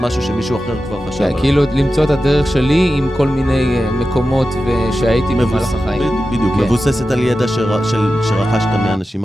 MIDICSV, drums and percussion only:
0, 0, Header, 1, 2, 480
1, 0, Start_track
1, 0, Key_signature, 3, "minor"
1, 0, Tempo, 833333
1, 49, Time_signature, 4, 2, 24, 8
1, 5172, End_track
2, 0, Start_track
2, 0, Title_t, "Taiko and cinematic ensemble drums"
2, 52, Note_on_c, 9, 41, 70
2, 109, Note_off_c, 9, 41, 0
2, 412, Note_on_c, 9, 41, 56
2, 470, Note_off_c, 9, 41, 0
2, 773, Note_on_c, 9, 41, 59
2, 831, Note_off_c, 9, 41, 0
2, 1012, Note_on_c, 9, 41, 59
2, 1070, Note_off_c, 9, 41, 0
2, 1370, Note_on_c, 9, 41, 62
2, 1428, Note_off_c, 9, 41, 0
2, 1969, Note_on_c, 9, 41, 71
2, 2027, Note_off_c, 9, 41, 0
2, 2331, Note_on_c, 9, 41, 60
2, 2389, Note_off_c, 9, 41, 0
2, 2692, Note_on_c, 9, 41, 63
2, 2750, Note_off_c, 9, 41, 0
2, 2930, Note_on_c, 9, 41, 63
2, 2988, Note_off_c, 9, 41, 0
2, 3292, Note_on_c, 9, 41, 63
2, 3349, Note_off_c, 9, 41, 0
2, 3411, Note_on_c, 9, 47, 66
2, 3469, Note_off_c, 9, 47, 0
2, 3529, Note_on_c, 9, 48, 71
2, 3586, Note_off_c, 9, 48, 0
2, 3652, Note_on_c, 9, 48, 71
2, 3709, Note_off_c, 9, 48, 0
2, 3772, Note_on_c, 9, 43, 75
2, 3829, Note_off_c, 9, 43, 0
2, 3895, Note_on_c, 9, 41, 56
2, 3952, Note_off_c, 9, 41, 0
2, 5172, End_track
0, 0, End_of_file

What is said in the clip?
משהו שמישהו אחר כבר חשב כן, עליו. כאילו, למצוא את הדרך שלי עם כל מיני אה, מקומות שהייתי מבוס... במהלך החיים. בדיוק, כן. מבוססת על ידע שר, של, שרכשת מאנשים